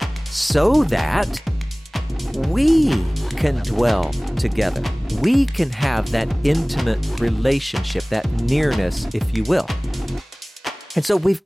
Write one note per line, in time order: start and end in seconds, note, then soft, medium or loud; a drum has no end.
0.01 kick loud
0.01 snare loud
0.01 clap loud
0.01 ride medium
0.16 finger snap medium
0.16 snare loud
0.16 closed hi-hat medium
0.16 ride medium
0.26 snare loud
0.26 open hi-hat loud
0.26 ride medium
0.40 snare loud
0.40 closed hi-hat medium
0.40 ride medium
0.50 0.86 F1 medium
0.50 kick loud
0.50 ride medium
0.65 closed hi-hat medium
0.74 open hi-hat loud
0.74 ride medium
0.89 1.11 F1 medium
0.89 snare soft
0.89 closed hi-hat medium
0.98 kick loud
0.98 snare loud
0.98 clap loud
0.98 ride medium
1.13 1.35 D#1 medium
1.23 open hi-hat loud
1.23 ride medium
1.37 finger snap medium
1.37 closed hi-hat medium
1.47 kick loud
1.47 ride medium
1.61 finger snap medium
1.61 snare soft
1.71 open hi-hat loud
1.71 ride medium
1.85 closed hi-hat medium
1.85 ride soft
1.95 kick loud
1.95 snare loud
1.95 clap loud
1.95 ride medium
2.10 2.32 F1 loud
2.10 closed hi-hat medium
2.19 open hi-hat loud
2.19 ride medium
2.34 2.80 F1 loud
2.34 closed hi-hat medium
2.44 kick loud
2.44 ride medium
2.58 snare medium
2.58 closed hi-hat soft
2.68 open hi-hat loud
2.68 ride medium
2.82 2.90 F1 medium
2.82 closed hi-hat medium
2.82 ride soft
2.92 3.28 G#1 loud
2.92 kick loud
2.92 snare loud
2.92 clap loud
2.92 ride loud
3.07 snare soft
3.16 open hi-hat medium
3.16 open hi-hat loud
3.31 3.39 F1 loud
3.31 finger snap medium
3.31 closed hi-hat medium
3.40 3.63 F2 medium
3.40 kick loud
3.40 ride medium
3.54 snare soft
3.65 3.87 F1 loud
3.65 open hi-hat loud
3.65 ride medium
3.79 closed hi-hat medium
3.79 ride soft
3.88 4.11 F1 loud
3.88 kick loud
3.88 snare loud
3.88 clap loud
3.88 ride loud
4.03 finger snap medium
4.03 closed hi-hat soft
4.12 4.36 F1 loud
4.12 open hi-hat loud
4.12 ride medium
4.27 closed hi-hat medium
4.27 ride soft
4.37 4.73 F1 loud
4.37 kick loud
4.37 ride medium
4.52 closed hi-hat soft
4.61 open hi-hat loud
4.61 ride medium
4.75 4.98 F1 medium
4.75 snare soft
4.75 closed hi-hat medium
4.85 kick loud
4.85 snare loud
4.85 clap loud
4.85 ride medium
5.00 5.22 D#1 loud
5.10 open hi-hat loud
5.10 ride medium
5.24 finger snap medium
5.24 closed hi-hat medium
5.34 kick loud
5.34 ride medium
5.48 finger snap medium
5.48 snare soft
5.58 open hi-hat loud
5.58 ride medium
5.73 closed hi-hat medium
5.73 ride soft
5.82 kick loud
5.82 snare loud
5.82 clap loud
5.82 ride loud
5.97 6.19 F1 loud
5.97 closed hi-hat soft
6.06 open hi-hat loud
6.06 ride medium
6.21 6.67 F1 loud
6.21 closed hi-hat medium
6.30 kick loud
6.30 ride medium
6.45 snare medium
6.45 closed hi-hat medium
6.55 open hi-hat loud
6.55 ride medium
6.69 6.77 F1 medium
6.69 closed hi-hat medium
6.69 ride soft
6.78 7.15 G#1 loud
6.78 kick loud
6.78 snare loud
6.78 clap loud
6.78 ride medium
6.94 snare soft
7.03 open hi-hat loud
7.03 open hi-hat medium
7.18 7.50 F1 loud
7.18 finger snap medium
7.18 closed hi-hat medium
7.27 kick loud
7.27 ride medium
7.52 open hi-hat loud
7.52 ride medium
7.66 closed hi-hat medium
7.66 ride soft
7.75 kick loud
7.75 snare loud
7.75 clap loud
7.75 ride medium
7.90 finger snap medium
7.90 snare loud
7.90 closed hi-hat medium
7.90 ride medium
8.00 snare loud
8.00 open hi-hat loud
8.00 ride medium
8.14 snare loud
8.14 closed hi-hat medium
8.14 ride medium
8.24 8.61 F1 loud
8.24 kick loud
8.24 ride medium
8.39 closed hi-hat medium
8.48 open hi-hat loud
8.48 ride medium
8.63 8.85 F1 medium
8.63 snare soft
8.63 closed hi-hat medium
8.72 kick loud
8.72 snare loud
8.72 clap loud
8.72 ride medium
8.87 9.09 D#1 loud
8.97 open hi-hat loud
8.97 ride medium
9.11 closed hi-hat medium
9.21 kick loud
9.21 ride medium
9.36 finger snap medium
9.36 snare soft
9.45 open hi-hat medium
9.45 ride medium
9.59 closed hi-hat medium
9.59 ride soft
9.69 kick loud
9.69 snare loud
9.69 clap loud
9.69 ride medium
9.84 10.06 F1 loud
9.84 closed hi-hat medium
9.94 snare loud
9.94 open hi-hat loud
9.94 ride medium
10.08 10.18 F1 medium
10.08 snare loud
10.08 closed hi-hat medium
10.08 ride medium
10.17 snare loud
10.17 ride medium
10.32 snare loud
10.32 closed hi-hat medium
10.32 ride medium
10.42 open hi-hat loud
10.56 closed hi-hat medium
10.56 ride medium
10.66 snare loud
10.66 clap loud
10.66 ride medium
10.81 snare soft
10.81 closed hi-hat soft
10.90 open hi-hat loud
10.90 open hi-hat medium
11.05 finger snap medium
11.05 closed hi-hat medium
11.15 ride medium